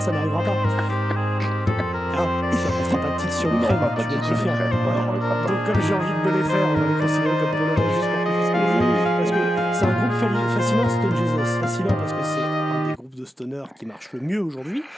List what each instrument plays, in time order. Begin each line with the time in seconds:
Already playing: cello G#2, cor anglais C4, oboe D#5
0.12 oboe D5
0.38 oboe C5
0.65 oboe A#4, frame drum
0.89 oboe G4, frame drum
1.15 cor anglais C4, oboe G#4
1.39 oboe G4, frame drum
1.66 cello F2, cor anglais C4, oboe A4, frame drum
1.94 oboe A#4
2.16 oboe C5
2.42 oboe D5
2.69 cor anglais C4, oboe C5, frame drum
2.94 oboe D#5, frame drum
3.19 cor anglais D4, oboe D5
3.45 oboe D#5, frame drum
3.70 cello A#2, cor anglais D#4, oboe F5, frame drum
3.96 oboe D5
4.22 oboe D#5
4.46 oboe D5
4.72 cor anglais D4, oboe C5, frame drum
4.97 frame drum
5.21 cor anglais D4, oboe A#4
5.47 oboe G#4, frame drum
5.73 cello D#3, cor anglais D#4, oboe G4, frame drum
5.99 oboe G#4
6.26 oboe A#4
6.49 oboe C5
6.75 cor anglais D#4, oboe A#4, frame drum
7.00 oboe D5, frame drum
7.26 oboe C5
7.53 oboe D5, frame drum
7.76 cello F3, cor anglais G#4, oboe C5, frame drum
8.02 oboe D5
8.26 oboe D#5
8.54 oboe F5
8.80 oboe D#5, frame drum
9.05 oboe F5, frame drum
9.32 oboe G5
9.57 oboe F5, frame drum
9.83 cello A#2, cor anglais F4, oboe F4, frame drum
10.10 oboe G#4
10.34 oboe A#4
10.59 oboe C5
10.83 cor anglais F4, oboe A#4, frame drum
11.11 oboe C5, frame drum
11.36 cor anglais F4, oboe D5
11.63 oboe F5, frame drum
11.89 cello D#3, cor anglais G4, oboe D#5, frame drum
12.42 cor anglais G4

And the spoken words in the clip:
ça n'arrivera pas. Ah, ça, on fera pas de titre sur Non, on l'Ukraine. tu me le sur l'Ukraine. Non, non, on le fera pas. Donc, comme j'ai envie de me les faire, on va les considérer comme polonais juste pour que je puisse me les Oui, faire. Parce que c'est un groupe fascinant, Stone Jesus. Fascinant parce que c'est un des groupes de stoner qui marche le mieux aujourd'hui.